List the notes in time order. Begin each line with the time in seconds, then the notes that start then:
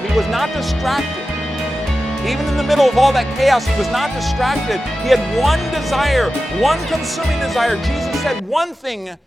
0.08 E2 B2 E3 G#3 B3 D#4 G#4 E5, kick, ride
0.39 D#5, ride
0.55 E2
0.68 kick, ride
0.98 E2 B2 E3 G#3 B3 D#4 G#4 D#5, snare, ride
1.28 D#2 E2 B2 E3 G#3 B3 D#4 G#4, ride
1.58 E2 B2 E3 G#3 B3 D#4 G#4, ride
1.74 A1
1.87 D2 D3 A3 D4 F#4 C#5, kick, ride
2.18 C#2, ride
2.47 D2, kick, ride
2.76 D3 A3 C#4 D4 F#4, snare, ride
2.93 C#2
3.06 D3 A3 C#4 D4 F#4, ride
3.36 D2 D3 A3 C#4 D4 F#4, ride
3.65 A1 A2 E3 A3 C#4 E4 E5, kick, tambourine, crash
3.96 G#5, ride
4.10 A1, tambourine
4.25 kick, ride, tambourine
4.55 A1 A2 E3 G#3 A3 C#4 E4 F#5, snare, ride, tambourine
4.85 G#1 A2 E3 G#3 A3 C#4 E4 E5, ride, tambourine
4.99 tambourine
5.14 A2 E3 G#3 A3 C#4 E4, ride
5.30 A1
5.44 B1 B2 D#3 F#3 A3 B3 D#4 F#4 A4 D#5, kick, ride, tambourine
5.74 A1, ride
5.89 tambourine
6.05 B1, kick, ride, tambourine
6.34 B2 D#3 F#3 A3 B3 D#4 F#4 A4, snare, ride, tambourine
6.49 A1
6.64 B2 D#3 F#3 A3 B3 D#4 F#4 A4, ride, tambourine
6.79 tambourine
6.93 D#2 B2 D#3 F#3 A3 B3 D#4 F#4 A4, ride
7.23 E2 B2 E3 G#3 B3 E4 G#4 E5, kick, ride, tambourine
7.52 D#5, ride
7.68 E2, tambourine
7.84 E5, kick, ride, tambourine
8.12 E2 B2 E3 G#3 B3 D#4 E4 G#4 B4, snare, ride, tambourine